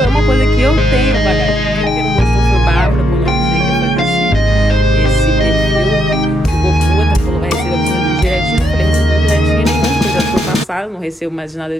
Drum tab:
HH |------------|------------|------------|x-x-x-x-x-x-|
SD |------------|------------|------------|------r-----|
BD |------------|------------|------------|o---o-----o-|

HH |x-x-x-------|
SD |------oooooo|
BD |o-----------|